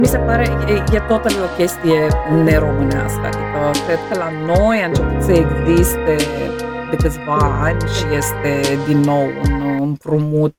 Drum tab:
HH |xxxxxx|xxxxxx|xxxxxx|xxxxxx|
SD |---o--|---o--|---o--|---o--|
BD |o-o--o|o----o|o-o--o|o----o|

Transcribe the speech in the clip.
mi se pare, e, e totally o chestie neromânească, adică cred că la noi a început să existe de câțiva ani și este din nou un împrumut